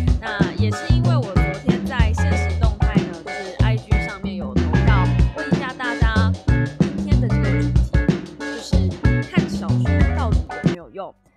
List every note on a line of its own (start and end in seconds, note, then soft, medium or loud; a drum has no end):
0.00 0.13 E2 loud
0.07 muted clean electric guitar stroke soft
0.07 kick medium
0.07 closed hi-hat medium
0.25 0.36 G#4 medium
0.25 0.36 D5 medium
0.25 0.36 F#5 medium
0.25 closed hi-hat medium
0.39 muted clean electric guitar stroke soft
0.39 muted picked electric bass stroke soft
0.39 snare loud
0.39 high conga medium
0.58 0.69 G#2 medium
0.58 closed hi-hat soft
0.71 0.84 G#4 medium
0.71 0.85 D5 medium
0.71 0.86 F#5 medium
0.71 open hi-hat medium
0.89 1.01 B2 medium
0.89 muted clean electric guitar stroke soft
0.89 kick medium
0.89 closed hi-hat soft
1.04 1.18 B2 medium
1.04 muted clean electric guitar stroke soft
1.04 closed hi-hat medium
1.04 muted conga medium
1.21 muted clean electric guitar stroke soft
1.21 snare soft
1.21 closed hi-hat medium
1.35 1.50 E3 loud
1.35 1.52 G#4 medium
1.35 1.53 D5 medium
1.35 1.52 F#5 medium
1.35 kick medium
1.35 closed hi-hat medium
1.35 muted conga medium
1.35 low conga medium
1.53 muted clean electric guitar stroke soft
1.53 closed hi-hat medium
1.67 muted clean electric guitar stroke soft
1.67 snare loud
1.67 high conga medium
1.85 muted clean electric guitar stroke soft
1.85 closed hi-hat medium
1.85 high conga medium
1.99 2.13 E2 medium
1.99 kick loud
1.99 closed hi-hat medium
2.17 2.33 F2 medium
2.17 2.29 G#4 medium
2.17 2.30 D5 medium
2.17 2.30 G#5 medium
2.17 closed hi-hat soft
2.31 2.70 E2 loud
2.31 2.48 G#4 medium
2.31 2.48 D5 medium
2.31 2.48 F#5 medium
2.31 closed hi-hat medium
2.31 muted conga medium
2.49 muted clean electric guitar stroke soft
2.49 closed hi-hat medium
2.63 muted clean electric guitar stroke soft
2.63 kick medium
2.63 closed hi-hat medium
2.80 2.92 G#4 medium
2.80 2.92 D5 medium
2.80 2.91 F#5 medium
2.80 kick medium
2.80 closed hi-hat soft
2.95 muted clean electric guitar stroke soft
2.95 snare loud
2.95 high conga medium
3.13 closed hi-hat soft
3.26 3.40 G#4 medium
3.26 3.40 D5 medium
3.26 3.41 F#5 medium
3.26 open hi-hat medium
3.44 muted clean electric guitar stroke medium
3.44 closed hi-hat medium
3.58 3.74 B2 medium
3.58 muted clean electric guitar stroke soft
3.58 kick loud
3.58 closed hi-hat medium
3.58 muted conga medium
3.77 muted clean electric guitar stroke soft
3.77 closed hi-hat soft
3.90 4.05 E3 loud
3.90 4.08 G#4 medium
3.90 4.08 D5 medium
3.90 4.07 F#5 medium
3.90 kick medium
3.90 closed hi-hat medium
3.90 muted conga soft
4.09 muted clean electric guitar stroke soft
4.09 closed hi-hat medium
4.23 muted clean electric guitar stroke soft
4.23 high conga medium
4.41 muted clean electric guitar stroke medium
4.41 high conga medium
4.56 4.70 E2 medium
4.56 snare loud
4.73 4.85 C2 medium
4.73 4.87 G#4 medium
4.73 4.87 D5 medium
4.73 4.86 G#5 medium
4.73 snare medium
4.86 5.25 B1 medium
4.86 5.08 D4 medium
4.86 5.05 A4 medium
4.86 5.04 C#5 medium
4.86 kick loud
4.86 crash medium
4.86 muted conga medium
5.05 muted clean electric guitar stroke soft
5.05 closed hi-hat medium
5.19 muted clean electric guitar stroke soft
5.19 kick loud
5.19 closed hi-hat medium
5.36 5.48 D4 medium
5.36 5.48 A4 medium
5.36 5.47 C#5 medium
5.36 closed hi-hat soft
5.51 muted clean electric guitar stroke soft
5.51 snare loud
5.51 high conga medium
5.69 closed hi-hat soft
5.83 5.96 D4 medium
5.83 5.97 A4 medium
5.83 5.98 C#5 medium
5.83 open hi-hat medium
6.02 muted clean electric guitar stroke soft
6.02 kick loud
6.02 closed hi-hat medium
6.16 6.30 F#2 medium
6.16 muted clean electric guitar stroke soft
6.16 closed hi-hat medium
6.16 muted conga medium
6.34 muted clean electric guitar stroke soft
6.34 closed hi-hat soft
6.47 6.62 B2 medium
6.47 6.64 D4 medium
6.47 6.65 A4 medium
6.47 6.65 C#5 medium
6.47 kick medium
6.47 closed hi-hat medium
6.47 muted conga soft
6.47 low conga medium
6.66 muted clean electric guitar stroke soft
6.66 closed hi-hat medium
6.79 muted clean electric guitar stroke soft
6.79 snare loud
6.79 high conga medium
6.98 muted clean electric guitar stroke soft
6.98 closed hi-hat medium
6.98 high conga medium
7.12 7.25 B2 medium
7.12 kick loud
7.12 closed hi-hat medium
7.29 7.45 C2 medium
7.29 7.42 D4 medium
7.29 7.43 A4 medium
7.29 7.43 D5 medium
7.29 closed hi-hat soft
7.43 7.82 B1 loud
7.43 7.65 D4 medium
7.43 7.61 A4 loud
7.43 7.60 C#5 medium
7.43 closed hi-hat medium
7.43 muted conga medium
7.61 muted clean electric guitar stroke soft
7.61 closed hi-hat medium
7.75 muted clean electric guitar stroke soft
7.75 kick medium
7.75 closed hi-hat medium
7.93 8.05 D4 medium
7.93 8.04 A4 medium
7.93 8.04 C#5 medium
7.93 kick medium
7.93 closed hi-hat medium
8.08 muted clean electric guitar stroke soft
8.08 snare loud
8.08 high conga medium
8.26 closed hi-hat soft
8.39 8.53 D4 medium
8.39 8.53 A4 medium
8.39 8.53 C#5 medium
8.39 open hi-hat medium
8.57 muted clean electric guitar stroke soft
8.57 closed hi-hat medium
8.71 8.87 F#2 medium
8.71 muted clean electric guitar stroke soft
8.71 kick medium
8.71 closed hi-hat medium
8.71 muted conga medium
8.89 muted clean electric guitar stroke medium
8.89 snare soft
8.89 closed hi-hat soft
9.03 9.18 B2 medium
9.03 9.20 D4 medium
9.03 9.21 A4 medium
9.03 9.20 C#5 medium
9.03 kick medium
9.03 closed hi-hat medium
9.03 muted conga medium
9.22 muted clean electric guitar stroke soft
9.22 closed hi-hat medium
9.35 muted clean electric guitar stroke soft
9.35 snare loud
9.35 high conga medium
9.53 muted clean electric guitar stroke soft
9.53 closed hi-hat medium
9.53 high conga medium
9.69 9.82 B2 medium
9.69 closed hi-hat medium
9.85 9.97 F2 medium
9.85 9.99 D4 medium
9.85 9.99 A4 medium
9.85 9.99 D5 medium
9.85 closed hi-hat soft
9.99 10.38 E2 loud
9.99 10.21 G#4 medium
9.99 10.17 D5 medium
9.99 10.16 F#5 medium
9.99 kick loud
9.99 closed hi-hat medium
9.99 muted conga medium
10.17 muted clean electric guitar stroke medium
10.17 closed hi-hat medium
10.31 muted clean electric guitar stroke soft
10.31 kick medium
10.31 closed hi-hat medium
10.49 10.61 G#4 medium
10.49 10.61 D5 medium
10.49 10.60 F#5 medium
10.49 closed hi-hat soft
10.64 muted clean electric guitar stroke soft
10.64 snare loud
10.64 high conga medium